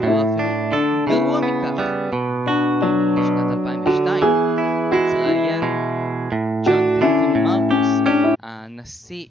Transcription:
<<
  \new Staff \with { instrumentName = "Grand piano" } { \time 6/8 \key a \mixolydian \tempo 4. = 57 e'4 d'8 e'4 r8 | r8 d'8 d'4. fis'8 | gis'4 fis'8 e'4 r8 | r8 fis'8 e'4 cis'8 d'16 e'16 | }
  \new Staff \with { instrumentName = "Grand piano" } { \time 6/8 \key a \mixolydian a4. b4. | r4 fis4. r8 | b4. r4. | r4 cis'4. r8 | }
  \new Staff \with { instrumentName = "Clean electric guitar" } { \clef bass \time 6/8 \key a \mixolydian << { r8 d'8 a'8 r8 b8 b8 | r8 fis'2~ fis'8 | r8 e'8 e'4 gis4 | r8 d'8 d'8 r8 g'8 g'8 | } \\ { a,4 d8 cis4 g8 | b,4 fis8 b,8 r8 d8 | e4 gis4 b,4 | a,4 d8 a,4 cis'8 | } >> }
>>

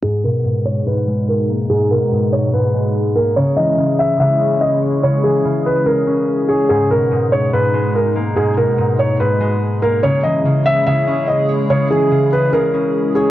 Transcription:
<<
  \new Staff \with { instrumentName = "Grand piano" } { \time 4/4 \key gis \minor \tempo 4 = 144 gis'8 ais'4 cis''8 b'4 ais'8 r8 | gis'8 ais'4 cis''8 b'4. ais'8 | cis''8 dis''4 e''8 e''4 dis''8 r8 | cis''8 gis'4 b'8 ais'4. gis'8 |
gis'8 ais'4 cis''8 b'4 ais'8 r8 | gis'8 ais'4 cis''8 b'4. ais'8 | cis''8 dis''4 e''8 e''4 dis''8 r8 | cis''8 gis'4 b'8 ais'4. gis'8 | }
  \new Staff \with { instrumentName = "Analog synth pad" } { \clef bass \time 4/4 \key gis \minor << { gis'1~ | gis'1~ | gis'1~ | gis'1~ |
gis'1~ | gis'1 | gis'1~ | gis'1 | } \\ { <b, gis dis'>1~ | <b, gis dis'>1 | <cis gis e'>1~ | <cis gis e'>1 |
<b, gis dis'>1~ | <b, gis dis'>1 | <cis gis e'>1~ | <cis gis e'>1 | } >> }
  \new Staff \with { instrumentName = "Harp" } { \clef bass \time 4/4 \key gis \minor gis,8 b,8 gis,4 gis,8 gis4 ais8 | gis,8 b,8 gis,4 gis,8 gis4 ais8 | cis8 e8 cis4 cis8 cis'4 cis''8 | cis8 e8 cis4 cis8 cis'4 cis''8 |
gis,8 b,8 gis,4 gis,8 gis4 ais8 | gis,8 b,8 gis,4 gis,8 gis4 ais8 | cis8 e8 cis4 cis8 cis'4 cis''8 | cis8 e8 cis4 cis8 cis'4 cis''8 | }
>>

